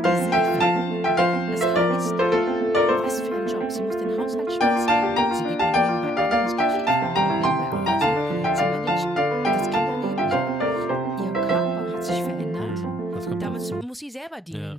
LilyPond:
\new Staff \with { instrumentName = "Grand piano" } { \time 4/4 \key f \major \tempo 4 = 105 << { <c'' f''>8 <e'' g''>8 <f'' a''>8. <e'' g''>16 <c'' f''>8. <c'' e''>16 <bes' d''>8. <a' c''>16 | <f' a'>8. <bes' d''>16 <a' c''>2~ <a' c''>8 r8 | <d'' g''>8 <f'' a''>8 <g'' bes''>8. <f'' a''>16 <d'' g''>8. <d'' f''>16 <d'' f''>8 <e'' g''>8 | <f'' a''>8 <g'' bes''>8 <g'' c'''>8. <g'' bes''>16 <f'' a''>8. <e'' g''>16 <d'' f''>8 <f'' a''>8 |
<d'' f''>8 <e'' g''>8 <f'' a''>8. <e'' g''>16 <c'' f''>8 <bes' d''>8 <g' c''>8. <c'' e''>16 | <c'' e''>4 <c'' f''>2~ <c'' f''>8 r8 | } \\ { f16 c'16 a16 f'16 f16 c'16 a16 f'16 f16 c'16 a16 f'16 f16 c'16 a16 f'16 | a16 c'16 a16 f'16 a16 c'16 a16 f'16 a16 c'16 a16 f'16 a16 c'16 a16 f'16 | bes16 f'16 d'16 g'16 bes16 f'16 d'16 g'16 bes16 f'16 d'16 g'16 bes16 f'16 d'16 g'16 | c16 c'16 g16 e'16 c16 c'16 g16 e'16 d16 d'16 f16 f'16 d16 d'16 f16 f'16 |
d16 b16 g16 f'16 d16 b16 g16 f'16 c16 c'16 a16 f'16 c16 c'16 g16 e'16 | f16 c'16 a16 f'16 f16 c'16 a16 f'16 f16 c'16 a16 f'16 f16 c'16 a16 f'16 | } >> }